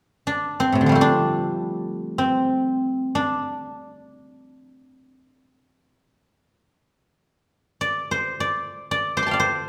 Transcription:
guzheng
0.27 D4
0.60 C4
0.72 A2 C3
0.81 D3
0.86 F3 G3
0.92 A3 C4
1.01 D4
2.18 C4
3.15 D4
7.81 D5
8.11 C5
8.40 D5
8.91 D5
9.17 C5 D6
9.23 A5 C6
9.28 F5 G5
9.33 D5
9.40 C5

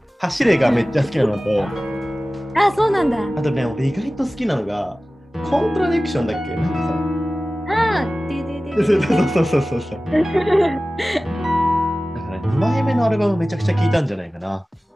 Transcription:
harp
0.40 C#2 G#3
0.44 E4 A#4
0.51 E5
1.33 D#5
1.57 C#2 G#3
1.66 E4
1.71 A#4
1.76 C#5
2.78 C#2
2.83 B3
2.88 D#4
2.92 G#4
2.96 A#4
5.34 E2
5.38 B3
5.43 D#4
5.47 G#4
5.51 G#5
6.33 F#5
6.57 E2
6.61 B3
6.65 D#4
6.70 G#4
6.74 E5
7.76 E2
7.81 A3
7.85 C#4
7.90 F#4
7.95 C#5
8.71 E5
8.93 E2
8.97 A3
9.01 C#4
9.06 F#4
9.11 F#5
10.06 E2
10.11 G#3 C#4
10.20 F#4
10.25 G#5
11.25 E2
11.30 G#3
11.34 C#4
11.39 F#4
11.44 B5
12.43 A2
12.48 G#3
12.52 C#4
12.57 E4
12.61 A5
13.59 G#2
13.64 G#3
13.69 B3 G#4
13.77 F#5

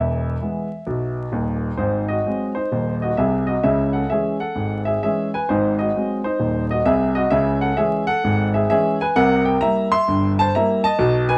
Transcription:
grand piano
Already playing: E1 E2 E5
0.42 E3 G#3 B3
0.87 B1 B2
1.32 D#1 D#2
1.77 G#1 G#2 D#4 C5
2.08 F#4 D#5
2.25 F#3 G#3 C4
2.55 D#4 C5
2.72 D#1 D#2
3.02 F#4 D#5
3.17 C2 C3 G#4 E5
3.47 F#4 D#5
3.63 C#2 C#3 G#4 E5
3.93 A4 F#5
4.10 E3 G#3 C#4 G#4 E5
4.40 A4 F#5
4.55 G#1 G#2
4.85 G#4 E5
5.03 E3 G#3 C#4 G#4 E5
5.34 B4 G#5
5.49 G#1 G#2 D#4 C5
5.79 F#4 D#5
5.95 F#3 G#3 C4
6.24 D#4 C5
6.39 D#1 D#2
6.71 F#4 D#5
6.85 C2 C3 G#4 E5
7.15 F#4 D#5
7.30 C#2 C#3 G#4 E5
7.61 A4 F#5
7.77 E3 G#3 C#4 G#4 E5
8.07 A4 F#5
8.24 G#1 G#2
8.54 G#4 E5
8.70 E3 G#3 C#4 G#4 E5
9.01 B4 G#5
9.16 C2 C3 A#4 F#5
9.45 A#4 G5
9.61 G3 A#3 E4 E5 A#5
9.92 E5 C6
10.08 G1 G2
10.39 C5 A5
10.55 G3 A#3 E4 E5 A#5
10.84 D#5 A5
10.99 B1 B2
11.29 B4 G#5

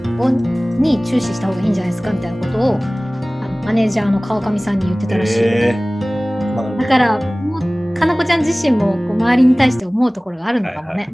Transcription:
steel-string acoustic guitar
Already playing: F3 A#3 D#4
0.04 A#2
0.44 F3
0.84 D4
1.23 A#3
1.63 F3
2.03 A#3
2.43 C3
2.83 G3
3.22 D#4
3.63 A#3
4.01 G3
4.42 A#3
4.81 G#2
5.22 G#3
5.61 D#4
6.01 C4
6.41 G#3
6.81 C4
7.21 G2
7.61 F3
8.01 D#4
8.40 A#3
8.80 F3
9.20 A#3
9.59 A#2

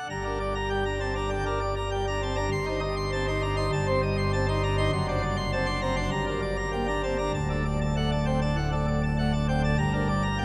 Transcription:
pipe organ
0.10 G1 G2 A#5
0.24 D4 A#4
0.40 D5
0.55 A#5
0.70 G3 G5
0.85 D4 A#5
1.00 C4 A5
1.15 D4 A#5
1.30 D3 G5
1.46 D4 A#4
1.60 D5
1.76 A#5
1.91 G3 G5
2.07 D4 A#5
2.22 C4 A5
2.36 D4 A#5
2.52 G1 G2 C6
2.66 D#4 C5
2.80 D#5
2.96 C6
3.12 C4 A5
3.27 D#4 C6
3.42 D4 A#5
3.56 D#4 C6
3.72 G1 G2 A5
3.87 C4 C5
4.02 D#5
4.18 C6
4.33 C4 A5
4.48 D#4 C6
4.63 D4 A#5
4.78 D#4 C6
4.92 F#1 F#2 C6
5.08 D4 C5
5.22 D5
5.37 C6
5.52 C4 A5
5.66 D4 C6
5.81 C4 A#5
5.96 D4 C6
6.11 G1 G2 A#5
6.27 D4 A#4
6.42 D5
6.57 A#5
6.72 A#3 G5
6.87 D4 A#5
7.03 C4 A5
7.18 D4 A#5
7.34 D1 D2 A5
7.49 D4 A4
7.65 D5
7.81 A5
7.96 A3 F#5
8.11 D4 A5
8.26 C4 G5
8.42 D4 A5
8.56 A2 F#5
8.72 D4 A4
8.88 D5
9.03 A5
9.18 A3 F#5
9.33 D4 A5
9.48 C4 G5
9.63 D4 A5
9.78 G1 G2 A#5
9.93 D4 A#4
10.08 D5
10.23 A#5
10.38 A#3 G5

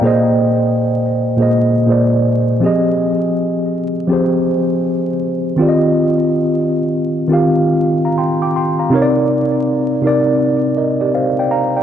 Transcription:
tine electric piano
Already playing: D5 G5
0.01 A#2 A#3 G#4
0.05 C5 D#5
1.37 A#2 A#3 G#4
1.41 C5 D#5
1.86 A#2 A#3 G#4
1.90 C5 D5
2.60 F3 C4 G4
2.65 G#4 D#5
4.07 F3 C4 G4
4.12 G#4 C5
5.56 D#3 C4 F4
5.61 G4 D5
5.69 D#5
7.28 D#3 C4 F4
7.32 G4 F5
8.05 F5 A#5
8.18 G5 C6
8.42 G5 D6
8.56 G5 C6
8.79 F5 A#5
8.90 C3 C4 D#4
8.94 A#4 C#5
9.02 D5
10.01 C3 C4 D#4
10.05 A#4 D5
10.77 A#4 D#5
11.01 G4 D5
11.15 C5 F5
11.39 D5 G5
11.51 F5 A#5
11.77 D5 G5

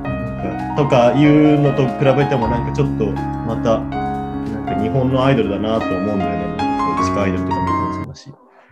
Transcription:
grand piano
0.05 C2 D#5
0.39 F5
0.44 D#4
0.51 F#5
0.60 G#5
0.70 A#5
0.77 C6
0.84 F4 A#5
0.91 G#5
0.99 F#5
1.06 F5
1.15 D#5
1.25 D#4 C#5
1.45 F5
1.65 G#3 D#5
1.85 F5
2.03 D#4 F#5
2.21 G#5
2.42 C#2 A#5
2.81 C#4
3.16 D#4 G#5
3.56 C#4
3.92 G#3 F#5
4.33 C#4
4.67 F2 F5
5.07 C#4
5.47 D#4
5.81 C#4 D#5
6.20 G#3 F5
6.59 C#4 G#5
6.79 C6
6.97 F#2 C#6
7.36 C#4
7.51 A#5
7.67 D#4 C6

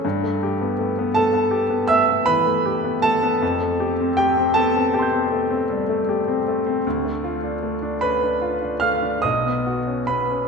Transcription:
grand piano
0.05 G2
0.24 A3
0.43 G4
0.61 B3
0.79 A3
0.99 B3
1.15 A3 A4 A5
1.33 B3
1.51 G4
1.70 B3
1.88 A3 E5 E6
2.08 B3
2.26 E3 B4 B5
2.46 A3
2.66 G4
2.84 B3
3.02 A3 A4 A5
3.23 B3
3.42 F2
3.61 A3
3.80 G4
4.00 C4
4.17 A3 G4 G5
4.37 C4
4.54 B3 A4 A5
4.76 C4
4.93 G4 G5 A5
4.99 C6 G6
5.13 C4
5.32 A3
5.51 C4
5.70 G3
5.89 A3
6.09 G4
6.28 C4
6.48 A3
6.66 C4
6.87 D2
7.05 A3
7.24 F4
7.43 D4
7.63 A3
7.82 D4
8.01 C#4 B4 B5
8.23 D4
8.41 F4
8.62 D4
8.80 A3 F5 F6
9.02 D4
9.22 B1 D#5 D#6
9.46 B3
9.66 F#4
9.87 C#4
10.07 B3 B4 B5
10.31 C#4

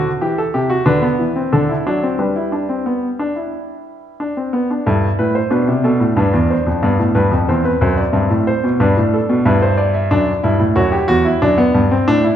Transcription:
grand piano
Already playing: C5
0.21 E3 G4
0.38 A4
0.54 C3 G4
0.70 F#4
0.86 D3 D4 B4
1.02 B3
1.19 E3
1.36 C4
1.52 D3 D4 A4
1.69 E4
1.87 F#3 D4
2.03 C4
2.19 G3 D4 B4
2.36 E4
2.52 D4
2.69 C4
2.86 B3
3.19 D4
3.36 E4
4.20 D4
4.37 C4
4.53 B3
4.71 D4
4.86 G2 E4 A4
5.19 A2 B4
5.35 C5
5.51 B2 D4 B4
5.68 C3
5.84 B2 A4
6.00 A2
6.16 G2 D4 B4
6.33 E2
6.50 C5
6.67 F2
6.83 G2 B3 D5
6.99 A2
7.15 G2 B4
7.32 F2
7.49 E2 C4 C5
7.65 B4
7.81 F#2 C5
7.97 D5
8.12 G2 C4 E5
8.30 A2
8.47 C5
8.64 B2
8.80 G2 D4 B4
8.97 A2
9.14 A4
9.29 B2
9.45 G2 E4 B4
9.62 C5
9.77 D5
9.94 E5
10.11 F#2 D4 D5
10.43 G2 E4
10.60 A2
10.76 F#2 F#4 C#5
10.92 G4
11.08 E2 F#4
11.25 E4
11.42 F#2 D4 D5
11.58 B3
11.74 G2
11.91 C4
12.08 A2 D4
12.24 E4

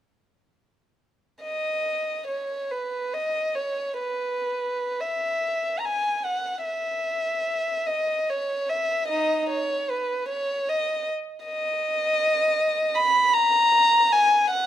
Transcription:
violin
1.43 D#5
2.28 C#5
2.71 B4
3.14 D#5
3.55 C#5
3.99 B4
5.00 E5
5.79 A#5
5.85 G#5
6.25 F#5
6.65 E5
7.87 D#5
8.30 C#5
8.69 E5
9.08 D#4 D#5
9.49 C#5
9.90 B4
10.29 C#5
10.68 D#5
11.45 D#5
12.95 B5
13.34 A#5
14.12 G#5
14.50 F#5

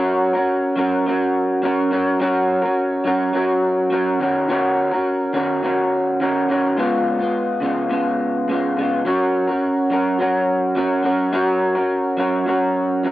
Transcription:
clean electric guitar
Already playing: F#3 C#4 F#4 A#4
0.33 C#4 F#4 A#4
0.76 F#3 C#4 F#4 A#4
1.06 F#3 C#4 F#4 A#4
1.62 F#3 C#4 F#4 A#4
1.91 F#3 C#4 F#4 A#4
2.20 F#3 C#4 F#4 A#4
2.62 C#4 F#4 A#4
3.04 F#3 C#4 F#4 A#4
3.33 F#3 C#4 F#4 A#4
3.90 F#3 C#4 F#4 A#4
4.20 D#3 C#4 F#4 A#4
4.48 D#3 C#4 F#4 A#4
4.92 C#4 F#4 A#4
5.33 D#3 C#4 F#4 A#4
5.63 D#3 C#4 F#4 A#4
6.20 D#3 C#4 F#4 A#4
6.49 D#3 C#4 F#4 A#4
6.77 C#3 G#3 B3 F4
7.19 G#3 B3 F4
7.60 C#3 G#3 B3 F4
7.90 C#3 G#3 B3 F4
8.48 C#3 G#3 B3 F4
8.77 C#3 G#3 B3 F4
9.05 F#3 C#4 F#4 A#4
9.47 C#4 F#4 A#4
9.90 F#3 C#4 F#4 A#4
10.19 F#3 C#4 F#4 A#4
10.75 F#3 C#4 F#4 A#4
11.03 F#3 C#4 F#4 A#4
11.32 F#3 C#4 F#4 A#4
11.75 C#4 F#4 A#4
12.17 F#3 C#4 F#4 A#4
12.46 F#3 C#4 F#4 A#4
13.03 F#3 C#4 F#4 A#4

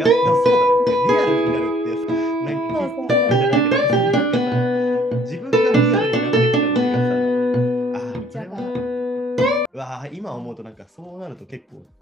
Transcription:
steel-string acoustic guitar
Already playing: A2 C4
0.04 E4 B4
0.25 A2
0.46 B4
0.87 E2 B4
1.09 G#4
1.27 E4
1.46 E2
2.08 E2 E4
2.48 E4
2.69 E2
3.09 B3 D5
3.29 B2 G4
3.53 D4
3.71 D5
3.90 B2 G4
4.13 D4
4.33 B3
4.52 B2
5.11 B2
5.53 A4 B4
5.74 B2 D4
5.93 A4
6.13 D4 F#4
6.33 B2 A4
6.53 D4
6.76 B3
6.94 B2
7.54 B2
8.15 E2
8.58 B3
8.75 E2
9.38 E2 D5

